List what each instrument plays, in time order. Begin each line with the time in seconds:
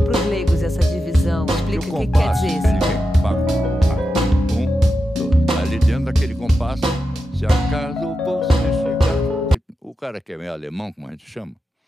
Already playing: fingered electric bass A1, tine electric piano F#3 G#3 C#4 G#4 B4 C#5
0.13 snare, closed hi-hat
0.47 fingered electric bass G#1, kick, closed hi-hat
0.81 celesta D#5, kick, closed hi-hat
1.14 fingered electric bass E1, tine electric piano F#3 G#3 C#4, kick, closed hi-hat
1.48 fingered electric bass G#1, snare, closed hi-hat
1.81 closed hi-hat
1.99 fingered electric bass B1
2.14 fingered electric bass E1, tine electric piano G#5, kick, closed hi-hat
2.31 tine electric piano F#5
2.47 tine electric piano F#3 G#3 C#4, closed hi-hat
2.64 fingered electric bass G#1, tine electric piano E5, kick
2.81 tine electric piano D#5, snare, closed hi-hat
3.14 fingered electric bass E1, kick, closed hi-hat
3.31 clean electric guitar B3 D#4, tine electric piano C#5
3.47 fingered electric bass B1, clean electric guitar C#4 E4, celesta D#4, closed hi-hat
3.63 clean electric guitar D#4 F#4, tine electric piano B4
3.81 fingered electric bass G#1, clean electric guitar E4 G#4, kick, closed hi-hat
3.97 clean electric guitar G#4 B4, tine electric piano C5
4.14 fingered electric bass A#1, tine electric piano G3 C4 D4, snare, closed hi-hat
4.32 kick
4.49 fingered electric bass E1, closed hi-hat
4.67 tine electric piano C#5
4.82 fingered electric bass A1, kick, closed hi-hat
5.15 tine electric piano F#3 B3 C#4, closed hi-hat
5.32 fingered electric bass D#2, kick
5.48 snare, closed hi-hat
5.65 closed hi-hat
5.81 fingered electric bass C#2, kick, closed hi-hat
6.15 kick, closed hi-hat
6.49 fingered electric bass A1, kick, closed hi-hat
6.82 fingered electric bass C#2, snare, closed hi-hat
7.15 closed hi-hat
7.33 fingered electric bass F#1
7.49 fingered electric bass B1, tine electric piano E3 A3 C#4 F#5, kick, snare, crash
7.96 tine electric piano E5
8.19 tine electric piano C#5
8.42 tine electric piano B4
8.50 fingered electric bass B1, tine electric piano E3 A3 C#4, kick, snare
8.64 tine electric piano C#5
8.86 tine electric piano B4
9.01 fingered electric bass B1, kick, snare
9.09 tine electric piano G#4
9.30 tine electric piano A4
9.51 fingered electric bass B1, kick, snare, crash